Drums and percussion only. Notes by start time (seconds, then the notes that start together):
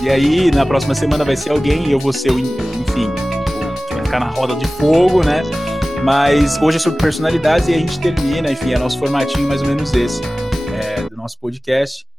0.09 closed hi-hat, tambourine
0.24 closed hi-hat
0.38 closed hi-hat
0.52 kick, closed hi-hat, tambourine
0.82 closed hi-hat, tambourine
0.97 closed hi-hat
1.11 kick, snare, clap, tambourine
1.41 closed hi-hat, tambourine
1.56 closed hi-hat, tambourine
1.70 kick, closed hi-hat, tambourine
1.85 closed hi-hat
2.00 closed hi-hat, tambourine
2.14 closed hi-hat
2.29 kick, snare, clap, tambourine
2.44 closed hi-hat, tambourine
2.59 open hi-hat
2.73 closed hi-hat, tambourine
2.87 kick, closed hi-hat, tambourine
3.03 closed hi-hat
3.17 closed hi-hat, tambourine
3.32 closed hi-hat
3.47 kick, snare, clap, tambourine
3.62 closed hi-hat
3.76 closed hi-hat, tambourine
3.91 closed hi-hat, tambourine
4.05 kick, closed hi-hat, tambourine
4.20 closed hi-hat
4.35 closed hi-hat, tambourine
4.49 closed hi-hat, tambourine
4.64 kick, snare, clap, tambourine
4.80 closed hi-hat, tambourine
4.94 closed hi-hat
5.08 closed hi-hat, tambourine
5.23 kick, closed hi-hat, tambourine
5.52 closed hi-hat, tambourine
5.68 closed hi-hat
5.82 kick, snare, clap, tambourine
6.12 closed hi-hat, tambourine
6.26 closed hi-hat, tambourine
6.40 kick, closed hi-hat, tambourine
6.71 closed hi-hat, tambourine
6.85 closed hi-hat, tambourine
6.99 kick, snare, clap, tambourine
7.15 tambourine
7.29 closed hi-hat
7.44 closed hi-hat, tambourine
7.58 kick, closed hi-hat, tambourine
7.73 closed hi-hat
7.87 closed hi-hat, tambourine
8.03 closed hi-hat
8.17 kick, snare, clap, tambourine
8.47 closed hi-hat, tambourine
8.61 closed hi-hat, tambourine
8.76 kick, closed hi-hat, tambourine
8.91 closed hi-hat
9.06 closed hi-hat, tambourine
9.20 closed hi-hat
9.35 kick, snare, clap, tambourine
9.50 closed hi-hat, tambourine
9.64 closed hi-hat
9.79 closed hi-hat
9.93 kick, closed hi-hat, tambourine
10.23 closed hi-hat, tambourine
10.38 closed hi-hat, tambourine
10.52 kick, snare, clap, tambourine
10.68 closed hi-hat
10.82 closed hi-hat, tambourine
10.97 closed hi-hat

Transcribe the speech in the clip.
E aí, na próxima semana vai ser alguém, e eu vou ser, o, enfim, o que vai ficar na roda de fogo, né? Mas hoje é sobre personalidades e a gente termina, enfim, é nosso formatinho mais ou menos esse é, do nosso podcast.